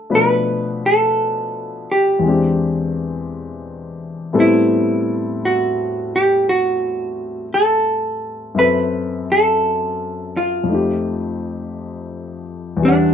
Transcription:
0.00 0.15 A4 medium
0.00 0.11 F#5 soft
0.10 2.22 B2 medium
0.10 2.22 F3 soft
0.10 2.22 A3 soft
0.10 2.23 D4 soft
0.10 2.23 B4 medium
0.15 0.86 B4 medium
0.86 1.93 A4 medium
1.92 3.97 G4 medium
2.19 4.32 E2 soft
2.19 4.33 E3 soft
2.19 4.34 G#3 soft
2.26 4.33 C4 soft
2.26 4.36 D4 soft
2.26 4.37 G4 soft
4.33 8.55 A2 medium
4.33 8.55 G3 soft
4.33 8.55 B3 soft
4.33 8.55 C4 medium
4.33 8.56 A4 medium
4.40 5.45 E4 medium
5.45 6.15 F#4 medium
6.16 6.47 G4 medium
6.49 7.48 F#4 medium
7.54 8.58 A4 medium
8.55 10.67 F#2 soft
8.55 10.68 F#3 soft
8.55 10.68 C4 soft
8.55 10.69 A4 soft
8.55 10.69 E5 soft
8.59 9.25 B4 medium
9.32 10.39 A4 medium
10.37 12.46 F4 medium
10.64 12.80 F2 soft
10.64 12.81 F3 soft
10.69 12.83 A3 soft
10.69 12.84 D#4 soft
10.74 12.85 G4 soft
12.77 13.13 E2 medium
12.77 13.13 E3 soft
12.82 13.13 G3 soft
12.82 13.13 D4 soft
12.82 13.13 D4 medium
12.88 13.13 F#5 medium

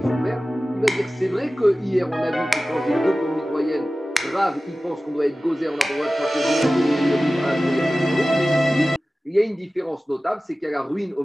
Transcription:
0.03 2.88 B2 medium
0.03 2.89 C4 medium
0.03 2.90 D#4 medium
0.08 2.08 F#4 medium
0.08 2.09 A4 medium
0.88 finger snap loud
2.12 2.31 D#5 medium
2.12 2.31 G#5 medium
2.33 2.52 C5 medium
2.33 2.52 F#5 medium
2.53 2.72 A4 medium
2.53 2.72 D#5 medium
2.53 finger snap loud
2.73 3.12 F#4 soft
2.73 3.12 B4 medium
2.90 6.17 D4 medium
2.90 5.77 E4 medium
2.95 5.78 G4 medium
2.95 3.02 A4 medium
3.03 5.82 A#4 medium
4.17 finger snap loud
4.99 reverse cymbal medium
5.81 6.01 D5 soft
5.81 6.01 G5 medium
5.81 finger snap loud
6.02 6.22 A#4 medium
6.02 6.22 E5 medium
6.23 6.42 A4 medium
6.23 6.42 D5 medium
6.44 6.63 E4 soft
6.44 6.82 A#4 medium
6.62 7.84 D3 medium
6.62 8.96 D3 medium
6.62 8.96 F3 medium
6.62 8.96 C4 medium
6.62 7.84 C4 medium
6.62 7.84 E4 medium
6.62 7.85 F4 medium
6.62 7.85 A4 medium
6.62 8.96 E5 medium
6.62 downlifter medium

